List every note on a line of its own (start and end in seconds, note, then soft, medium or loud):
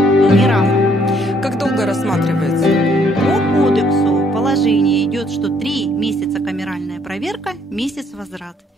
0.00 0.24 G2 medium
0.00 0.30 D3 medium
0.00 0.24 B3 medium
0.00 0.25 D4 medium
0.00 0.30 G4 medium
0.29 3.13 A2 medium
0.29 2.61 G3 medium
0.29 1.64 C4 medium
0.29 2.62 G4 medium
1.65 2.62 C4 medium
2.12 3.08 E3 medium
2.62 3.18 G3 medium
2.62 3.08 C4 soft
2.62 3.08 G4 medium
3.15 7.86 G2 medium
3.15 7.87 D3 medium
3.15 7.88 B3 medium
3.21 7.89 D4 soft
3.21 7.90 G4 soft